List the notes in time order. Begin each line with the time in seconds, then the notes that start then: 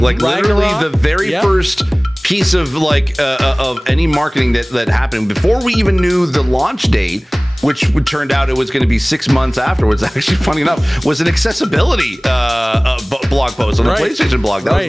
0.20 open hi-hat, high woodblock
0.44 kick, clap
0.69 open hi-hat
0.94 kick
1.18 open hi-hat
1.43 kick, clap
1.67 open hi-hat
1.80 kick, high woodblock
1.92 kick
2.05 high woodblock
2.17 open hi-hat
2.41 kick, clap
2.66 open hi-hat
2.90 kick
3.15 open hi-hat
3.39 kick, clap
3.64 open hi-hat
3.77 high woodblock
3.89 kick
4.13 open hi-hat, high woodblock
4.38 kick, clap
4.63 open hi-hat
4.87 kick
5.12 open hi-hat
5.36 kick, clap
5.61 open hi-hat
5.74 kick, high woodblock
5.85 kick
5.98 high woodblock
6.10 open hi-hat
6.35 kick, clap
6.59 open hi-hat
6.84 kick
7.08 open hi-hat
7.33 kick, clap
7.58 open hi-hat
7.70 high woodblock
7.82 kick
8.07 open hi-hat, high woodblock
8.31 kick, clap
8.56 open hi-hat
8.80 kick
9.05 open hi-hat
9.30 kick, clap
9.54 open hi-hat
9.67 kick, high woodblock
9.79 kick
9.91 high woodblock
10.03 open hi-hat
10.28 kick, snare, clap
10.41 snare
10.53 open hi-hat
10.65 snare, high woodblock
10.77 kick, crash, shekere
11.02 open hi-hat, shekere
11.14 shekere
11.26 kick, clap, shekere
11.51 open hi-hat, shekere
11.63 high woodblock, shekere
11.76 kick, shekere
12.00 open hi-hat, high woodblock, shekere
12.13 shekere
12.25 kick, clap, shekere
12.49 open hi-hat, shekere
12.63 shekere
12.74 kick, shekere
12.99 open hi-hat, shekere
13.11 shekere
13.23 kick, clap, shekere
13.48 open hi-hat, shekere
13.60 kick, high woodblock, shekere
13.72 kick, shekere
13.85 high woodblock
13.97 open hi-hat, shekere
14.10 shekere
14.20 kick, clap, shekere
14.46 open hi-hat, shekere
14.59 shekere
14.71 kick, shekere